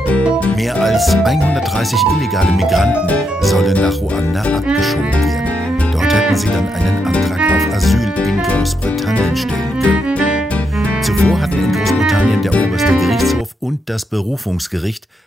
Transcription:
0.06 C2 C3 G3 A#3 E4 G4 A#4
0.26 E4
0.40 A#1 C3 G3 A#3 E4 G4
0.74 D2 C3 G3 A#3 E4 G4 E5
0.94 F5
1.07 E2 C3 G3 A#3 E4 G4 E5
1.26 G5
1.40 F2 F3 C4 E4 A4 F5
1.62 G5
1.74 G2 F3 C4 E4 A4 A5
1.93 B5
2.06 F2 F3 C4 E4 A5
2.10 A4
2.41 E2 F3 C4 E4 A4 G5
2.62 E5
2.72 D2 D3 F3 C4 D4 F5
2.77 G#4
2.94 D#5, muted upright bass stroke
3.08 F2 D3 F3 C4 D4 G#4 D5
3.28 C#5
3.41 G2 D3 F3 B3 D4 G4 B4
3.75 D2 D3 F3 B3 D4 G4
4.09 G1 D3 F3 A#3 D4 G4
4.43 A1 D3 F3 A#3 D4 G4
4.64 D4
4.77 A#1 D3 F3 A#3 D4 G4
5.01 A3
5.10 D2 D3 F3 A#3 D4 G4
5.44 F2 F3 C4 D#4 G#4
5.68 C4
5.78 D#2 F3 C4 D#4 G#4
6.00 D4
6.11 A#2 F3 G#3 D4 F4 A#4
6.34 G#3
6.45 G#2 F3 G#3 A#3 D4 F4 A#4
6.67 muted upright bass stroke
6.80 G2 D#3 G3 A#3 D4 G4
7.03 C4
7.13 F2 D#3 G3 A#3 D4 G4
7.37 D#4
7.47 D#2 D#3 G3 A#3 D4 G4
7.71 A#3
7.81 D2 D#3 G3 A#3 D4 G4
8.02 muted upright bass stroke
8.15 G1 D3 F3 B3 D4 G4
8.37 F4
8.49 F1 D3 F3 B3 D4 G4
8.82 A1 D3 F3 B3 D4 G4
9.03 A3, muted upright bass stroke
9.16 B1 D3 F3 B3 D4 G4
9.30 C4
9.42 B3
9.48 C2 C3 G3 A#3 D#4 G4
9.72 C4
9.83 D2 C3 G3 A#3 D#4 G4
10.03 C#4, muted upright bass stroke
10.15 D#2 C3 G3 A#3 D4 D#4 G4
10.50 D2 C3 G3 A#3 D#4 G4
10.72 G#3
10.83 C2 D#3 G3 A3 C4 G4 A4
11.06 G#3
11.17 D#2 D#3 G3 C4 G4 A4
11.43 F3
11.51 D2 D3 F#3 A3 C4 F#4 A4
11.75 A3
11.85 F#2 D3 A3 C4 F#4 A4
12.00 D#4
12.11 D4
12.19 G2 D3 F3 A#3 D4 G4
12.23 C4
12.43 F3
12.51 A2 D3 F3 A#3 D4 G4
12.55 A3
12.75 D4
12.85 F2 D3 F3 A#3 D4 G4
12.89 C4
13.09 A#3
13.19 D#2 D3 F3 A#3 C4 D4 G4

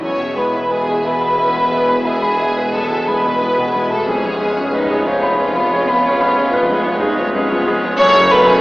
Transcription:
0.00 E1 E2 E3 G#3 B3 C#4 E4 C#5 G#5 C#6
0.17 B2 G#3 G#4 E5
0.36 G#3 B3 E4 B4 G#5 B5
0.54 G#3 E4 G#4 E5
0.71 G#3 B3 E4 G#4 B4 G#5
0.88 G#3 G#4 E5
1.02 B3 B4 E5
1.06 B3 E4 G#5 B5
1.21 G#3 G#4 E5 B5
1.37 B3 C#4 E4 E5 G#5
1.55 G#3 G#4 E5 B5
1.71 B3 E4 E5 G#5
1.89 G#3 G#4 E5 B5
2.04 G#3 B3 E4 G#4 E5 G#5
2.22 G#3 G#4 E5 B5
2.39 B3 E4 E5 G#5
2.56 G#3 G#4 B4 E5
2.72 G#3 A3 B3 E4 A4 G#5 A5
2.89 B2 G#3 G#4 E5
3.05 G#3 B3 E4 B4 G#5 B5
3.22 B2 G#3 G#4 E5
3.38 G#3 B3 E4 G#5
3.55 B2 G#3 G#4 E5
3.72 G#3 B3 E4 G#5
3.88 B2 G#3 A3 G#4 A4 E5 A5
4.04 F1 F2 C#3 G#3 B3 C#4 G#4 B4 G#5
4.21 F3 B3 F4 C#5
4.38 G#3 C#4 G#4 B4
4.54 B3 C#4 F4 C#5
4.70 D#3 C#4 D#4 G#4 B4 D#5
4.87 B3 F4 G#4 C#5
5.03 F3 C#4 D#4 F4 G#4 B4 F5
5.07 C#5
5.20 B3 F4 C#5 B5
5.38 C#4 G#4 B4 C#5
5.54 B3 F4 C#5 B5
5.72 B3 C#4 G#4 B4 C#5
5.89 B3 F4 C#5 B5
6.04 C#4 G#4 B4 C#5
6.20 B3 F4 C#5 B5
6.35 C#4 G#4 B4 C#5
6.52 B3 F4 B4 C#5
6.68 G#3 C#4 G#4 B4
6.84 F3 B3 F4 C#5
6.99 G#3 C#4 D#4 G#4 B4
7.16 F3 B3 F4 C#5
7.33 G#3 C#4 G#4 B4
7.50 F3 B3 F4 C#5
7.64 G#3 B3 C#4 G#4 B4
7.82 F3 B3 F4 C#5
7.97 F#1 F#2 F#3 A3 C#4 A4 C#5 F#5 C#6
8.15 C#3 A3 F#4 C#5
8.30 F#3 A3 B3 A4 B4 F#5 B5
8.47 G#3 A3 C#4 F#4 G#4 C#5 G#5

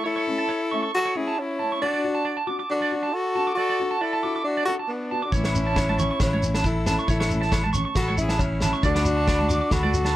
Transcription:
0.04 E4 A4 C#5
0.16 C#5
0.27 A3 C#4
0.38 A5
0.49 C#5
0.71 A3 C#4 C#6
0.83 C#6
0.94 F#4 A4
1.05 C#5
1.15 A3 C#4 E4 G#4
1.28 A5
1.39 C#4 E4
1.59 A3 C#4 A5
1.72 C#6
1.82 D4 F#4 D5, muted nylon-string guitar stroke
1.94 D5
2.04 D4 F#4
2.15 A5
2.25 D5
2.37 A5
2.47 D4 F#4 D6
2.59 D6
2.70 D4 F#4
2.82 D5
2.92 D4 F#4
3.03 A5
3.13 F#4 A4
3.35 D4 F#4 A5
3.47 D6
3.55 F#4 A4 D5
3.70 D5
3.79 D4 F#4
3.91 A5
4.01 E4 A4 D5
4.13 A5
4.23 D4 F#4 D6
4.36 D6
4.44 D4 F#4
4.57 D5
4.65 D4 F#4 A4
4.79 A5
4.88 B3 D4
5.11 D4 F#4 A5
5.22 D4 F#4 D6
5.31 A1 E3 A3 C#4 E4 C#5, muted nylon-string guitar stroke, kick, shekere
5.44 C#5, snare, low agogo
5.54 A3 C#4, shekere
5.67 A5
5.76 C#5, kick, snare, low agogo, shekere
5.89 A5, high conga
5.99 C#4 C#6, muted nylon-string guitar stroke, low conga, shekere
6.11 C#6
6.20 A1 C#4 E4, kick, snare, low conga, low agogo, shekere
6.33 C#5, high conga
6.43 A3 C#4, shekere
6.54 A5, snare, low agogo, shekere
6.64 E4 A4, kick, shekere
6.86 A3 C#4 A5, snare, low conga, low agogo, shekere
6.99 C#6, shekere
7.08 A1 E4 A4 C#5, kick, shekere
7.20 C#5, snare, low agogo
7.31 A3 C#4, shekere
7.41 A5, snare
7.52 C#5, kick, snare, low agogo, shekere
7.64 A5, high conga
7.73 A3 C#4 C#6, low conga, shekere
7.85 C#6
7.95 A1 F#4 A4, kick, snare, low conga, low agogo, shekere
8.08 C#5, high conga
8.18 C#4 E4 G#4, shekere
8.29 A5, snare, low agogo
8.39 C#4 E4, kick, shekere
8.60 A3 C#4 A5, snare, low conga, low agogo, shekere
8.73 C#6, shekere
8.83 D2 A3 D4 F#4 D5, kick, shekere
8.94 D5, snare, low agogo
9.05 D4 F#4, shekere
9.17 A5
9.27 D5, kick, snare, low agogo, shekere
9.39 A5, high conga
9.49 D4 F#4 D6, low conga, shekere
9.61 D6
9.71 D2 F#4 A4, kick, snare, low conga, low agogo, shekere
9.83 D5, high conga
9.94 D4 F#4, shekere
10.05 A5, snare, low agogo, shekere

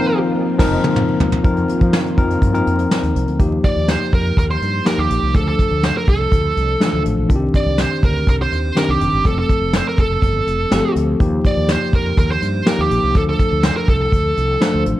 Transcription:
Already playing: D#3 F3 A#3 C4 D#4 F4 A#4 C5
0.58 F1 F3 C4 D#4 A#4, kick, snare, crash
0.84 high tom
0.96 mid tom
1.20 floor tom
1.32 floor tom
1.43 F2 D#3 F3 A#3 C4 D#4 F4 A#4, kick, closed hi-hat
1.57 closed hi-hat
1.69 closed hi-hat
1.81 F3, kick, closed hi-hat
1.93 snare
2.06 closed hi-hat
2.17 F2 F3 C4 D#4 A#4, kick, closed hi-hat
2.30 closed hi-hat
2.42 G2, kick, closed hi-hat
2.53 F3 C4 D#4 A#4, closed hi-hat
2.67 F2, closed hi-hat
2.79 closed hi-hat
2.91 snare
3.03 D#2, closed hi-hat
3.16 C2, closed hi-hat
3.28 D2, closed hi-hat
3.39 D#2 F3 A#3 D#4 G4, kick, closed hi-hat
3.64 D5, kick, closed hi-hat
3.76 D#2
3.88 C5, snare, closed hi-hat
4.13 F2 A#4, kick, closed hi-hat
4.37 D#2 A#4, kick, closed hi-hat
4.50 C5
4.61 G2, closed hi-hat
4.85 F3 A#3 D#4 G4 A#4, snare, closed hi-hat
4.98 D#2 G4
5.10 A#1, closed hi-hat
5.22 C2
5.34 D2 F3 A3 D4 G#4 A4, kick, closed hi-hat
5.41 A4
5.48 A4
5.59 kick, closed hi-hat
5.71 D2
5.83 C5, snare, closed hi-hat
5.97 A#4
6.08 C2 A4, kick, closed hi-hat
6.32 D2, kick, closed hi-hat
6.57 C2, closed hi-hat
6.80 E3 A3 D4 A4, snare, closed hi-hat
6.86 F3
6.93 D2
7.05 A1, closed hi-hat
7.18 A#1
7.28 C2 D#3 C4 D4 F4, kick, closed hi-hat
7.36 G4
7.54 D5, kick, closed hi-hat
7.66 C2
7.78 C5, snare, closed hi-hat
8.03 D2 A#4, kick, closed hi-hat
8.27 C2 A#4, kick, closed hi-hat
8.42 C5
8.51 D#2, closed hi-hat
8.75 D#3 C4 D4 G4 A#4, snare, closed hi-hat
8.88 C2 G4
9.01 F1, closed hi-hat
9.13 G1
9.24 F1 F3 A3 C4 A4, kick, closed hi-hat
9.39 A4
9.49 kick, closed hi-hat
9.61 F1
9.73 C5, snare, closed hi-hat
9.88 A#4
9.98 F1 A4, kick, closed hi-hat
10.22 G1, kick, closed hi-hat
10.47 F1, closed hi-hat
10.71 G1 F3 A3 C4 G4, snare, closed hi-hat
10.78 A4
10.95 D2, closed hi-hat
11.20 D#2 F3 A#3 D#4 G4, kick, closed hi-hat
11.45 D5, kick, closed hi-hat
11.57 D#2
11.69 C5, snare, closed hi-hat
11.93 F2 A#4, kick, closed hi-hat
12.17 D#2 A#4, kick, closed hi-hat
12.31 C5
12.42 G2, closed hi-hat
12.65 F3 A#3 D#4 G4 A#4, snare, closed hi-hat
12.78 D#2 G4
12.91 A#1, closed hi-hat
13.03 C2
13.15 D2 F3 A3 D4 A4, kick, closed hi-hat
13.29 A4
13.39 kick, closed hi-hat
13.52 D2
13.63 C5, snare, closed hi-hat
13.77 A#4
13.88 C2 A4, kick, closed hi-hat
14.12 D2, kick, closed hi-hat
14.37 C2, closed hi-hat
14.61 F3 A3 D4 C5, snare, closed hi-hat
14.74 D2
14.86 A1, closed hi-hat

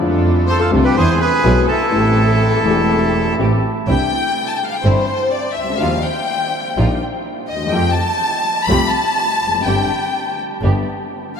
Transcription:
Already playing: D3
0.00 F2 F3 A3 C4 D4 F4 A4
0.47 A4 C5
0.59 F4 A4
0.71 C2 C3 D3 A3 C4 D4 F4 A4
0.83 G4 B4
0.93 E2 E3 G#3 B3 E4 G#4 C5
0.97 G#4 C5
1.18 G#4 B4
1.43 B1 B2 E3 G#3 B3 E4 G#4
1.65 A4
1.71 E4
1.91 A1 A2 E3 A3 C4 G4
1.95 G4
2.63 E1 E2 E3 A3 C4 G4
2.68 G4
3.38 A1 A2 E3 A3 C4 G4
3.87 C2 C3 E3 C4 D4 E4 G4 G5
4.48 A5
4.58 G5
4.65 F5
4.75 G5
4.83 G1 G2 E3 C4 D4 E4 G4 C5
5.30 D5
5.53 C#2 E5
5.64 C2
5.69 C#2
5.76 D2 D#2 F3 F5
5.80 D#2 D#3 G3 A#3 D#4 F4 G4
6.03 G5
6.77 A#1 A#2 F3 G3 A#3 D#4 F4 G4
7.48 D#2 D#5
7.56 D2
7.62 D#2
7.66 E2 G5
7.72 F2 F3 A3 C4 F4 G4
7.93 A5
8.64 B5
8.68 C2 C3 F3 A3 C4 F4 G4
8.89 A5
9.41 F1
9.48 E2
9.54 F2
9.61 G1 F#2 G5
9.66 G1 G2 D3 G3 C4 D4 G4
10.62 G1 G2 D3 G3 B3 D4 G4
11.36 F5

